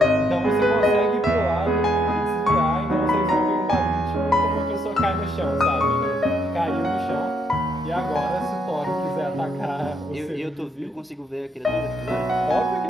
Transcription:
<<
  \new Staff \with { instrumentName = "Grand piano" } { \time 3/4 \key b \major \tempo 4 = 143 dis''4. b'8 dis''8 r8 | e''4. gis''4. | cis'''4. b''8 ais''4 | gis''4. b''4. |
e'''4. dis'''8 cis'''8 cis''8 | dis''4. fis''4. | b''4. gis''4. | ais''2.~ |
ais''2 r4 | dis''4 e''8 fis''8 gis''4 | }
  \new Staff \with { instrumentName = "Grand piano" } { \time 3/4 \key b \major gis,,4 <gis b gis'>4 <gis b gis'>4 | e,4 <gis b gis'>4 <gis b gis'>4 | dis,4 <fis b dis'>4 <fis b dis'>4 | e,4 <gis cis'>4 <gis cis'>4 |
e,4 <gis cis'>4 <gis cis'>4 | fis,4 <ais cis' fis'>4 <ais cis' fis'>4 | dis,4 <fis b fis'>4 <fis b fis'>4 | <fis cis' fis'>4 cis4 fis,4 |
r2. | b,,4 <fis b fis'>4 <fis b fis'>4 | }
>>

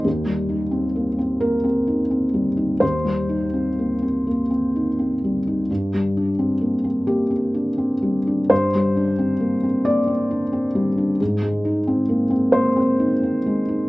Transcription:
\new Staff \with { instrumentName = "Felt piano" } { \time 6/8 \key g \phrygian \tempo 4. = 44 << { r4. bes'4. | c''4. r4. | r4. g'4. | c''4. d''4. |
r4. c''4. | } \\ { ees,16 g16 ees'16 c'16 bes16 c'16 bes16 c'16 ees'16 c'16 g16 ees'16 | ees,16 g16 ees'16 c'16 bes16 c'16 bes16 c'16 ees'16 c'16 g16 ees'16 | g,16 g16 d'16 c'16 bes16 c'16 bes16 c'16 d'16 c'16 g16 d'16 | g,16 g16 d'16 c'16 bes16 c'16 bes16 c'16 d'16 c'16 g16 d'16 |
aes,16 aes16 ees'16 c'16 bes16 c'16 bes16 c'16 ees'16 c'16 aes16 ees'16 | } >> }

